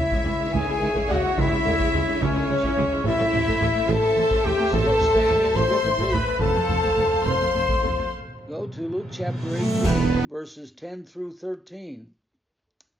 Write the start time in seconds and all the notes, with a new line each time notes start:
Already playing: E4 C#5 E5
0.11 C#2 G#3 E4, taiko
0.25 C#2 G#3 E4, taiko low
0.40 C#2 G#3 E4
0.53 C#2 G#3 E4 G#4 G#5, taiko
0.68 C#2 G#3 E4
0.81 C#2 G#3 E4
0.95 C#2 G#3 E4, taiko
1.09 C#2 G#3 E4 F#4 F#5, taiko low
1.24 C#2 G#3 E4
1.36 C#2 G#3 E4 E5, taiko
1.52 C#2 G#3 E4
1.64 C#2 G#3 E4, taiko low
1.79 C#2 G#3 E4, taiko
1.92 C#2 G#3 E4, taiko low
2.08 C#2 G#3 E4
2.20 C#2 G#3 C#4 E4 C#5, taiko
2.35 C#2 G#3 E4
2.49 C#2 G#3 E4
2.63 C#2 G#3 E4, taiko
2.75 C#2 G#3 E4, taiko low
2.91 C#2 G#3 E4
3.04 A1 A2 A3 E4 A4 C5 E5, taiko
3.19 A2 A3 A4
3.32 A1 A2 A3 A4, taiko low
3.46 A2 A3 A4, taiko
3.60 A1 A2 A3 A4, taiko low
3.74 A2 A3 A4
3.89 A1 A2 A3 A4 A5, taiko
4.03 A2 A3 A4
4.16 A1 A2 A3 A4
4.30 A2 A3 A4, taiko
4.44 A1 A2 A3 G4 A4 G5, taiko low
4.58 A2 A3 A4
4.72 A1 A2 A3 A4 A5, taiko
4.86 A2 A3 A4
5.00 A1 A2 A3 A4, taiko low
5.14 A2 A3 A4, taiko
5.28 A1 A2 A3 A4, taiko low
5.42 A2 A3 A4
5.54 A1 A2 A3 A4 C5 C6, taiko
5.70 A2 A3 A4
5.84 A1 A2 A3 A4
5.98 A2 A3 A4, taiko
6.11 A1 A2 A3 A4 B4 B5, taiko low
6.27 A2 A3 A4
6.40 F1 F2 A3 A4 C5 F5 A5, taiko
6.55 F2 A3 A4
6.69 F1 F2 A3 A4, taiko low
6.83 F2 A3 A4, taiko
6.97 F1 F2 A3 A4, taiko low
7.11 F2 A3 A4
7.24 F1 F2 A3 A4 C5 C6, taiko
7.40 F2 A3 A4
7.54 F1 F2 A3 A4
7.69 F2 A3 A4, taiko
7.83 F1 F2 A3 A4, taiko low
7.97 F2 A3 A4
8.11 B2, cymbal swell
8.21 B2
8.28 B2
8.37 B2
8.44 B2
8.53 B2
8.59 B2
8.66 B2
8.74 B2
8.82 B2
8.89 B2
8.97 B2
9.05 B2
9.11 B2
9.20 B2
9.27 B2
9.36 B2
9.43 B2
9.51 B2
9.56 B2 A3 A4
9.66 B2
9.73 B2
9.84 E1 E2 B3 G4 B4 E5, concert bass drum, taiko, crash, impact
10.12 G4 E5